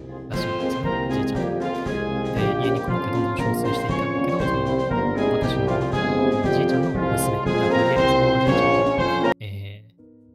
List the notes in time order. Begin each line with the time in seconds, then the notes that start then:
Already playing: C2
0.07 G#3 C4 F4 G#4 C5
0.33 F2 G#3 C4 C5 C6, concert bass drum, snare, crash
0.59 G#3 A#3 C4 F4, snare
0.71 snare
0.84 C2 A#3 C4 A#4 A#5, concert bass drum
1.09 G#3 C4 F4 G#4 G#5, snare
1.35 F2 G3 A#3 G4 G5, concert bass drum, snare
1.60 F3 G#3 C4 F4 F5, snare
1.73 snare
1.85 C2 G#3 G#4 G#5, concert bass drum, snare
2.11 G#3 C4 F4
2.24 snare
2.37 A#1 G3 A#3 G4 G5, concert bass drum, snare
2.62 A#3 C#4 F4, snare
2.75 snare
2.88 F2 F3 C#4 F4 F5, concert bass drum
3.12 A#3 C#4 F4, snare
3.38 A#1 A#3 A#4 A#5, concert bass drum, snare
3.64 A#3 C4 C#4 F4 C5 C6, snare
3.77 snare
3.89 F2 G#3 C#4 C#5 C#6, concert bass drum, snare
4.14 G3 A#3 C#4 F4
4.28 snare
4.39 C2 C4 C5 C6, concert bass drum, snare, crash
4.65 G3 C4 E4, snare
4.78 snare
4.89 G1 G3 A#3 A#4 A#5, concert bass drum
5.15 G3 G#3 C4 E4 G#4 G#5, snare
5.42 C2 G3 G4 G5, concert bass drum, snare
5.66 F3 G3 C4 E4 F4 F5, snare
5.80 snare
5.92 G1 G#3 C4 G#4 G#5, concert bass drum, snare
6.18 G3 C4 E4
6.31 snare
6.43 F2 G3 C4 G4 G5, concert bass drum, snare
6.68 G#3 A#3 C4 F4, snare
6.82 snare
6.93 C2 F3 G#3 F4 F5, concert bass drum
7.19 G#3 C4 F4, snare
7.45 F2 G#3 C4 G#4 G#5, concert bass drum, snare
7.70 G#3 A#3 C4 F4 A#4 A#5
7.96 C2 C4 C5 C6, concert bass drum, snare
8.21 G#3 C4 F4
8.46 A#1 A#3 C#4 C#5 C#6, concert bass drum, snare, crash
8.72 F3 C#4 F4, snare
8.85 snare
8.96 F2 C4 C5 C6, concert bass drum
9.22 F3 A#3 C#4 F4 A#4 A#5, snare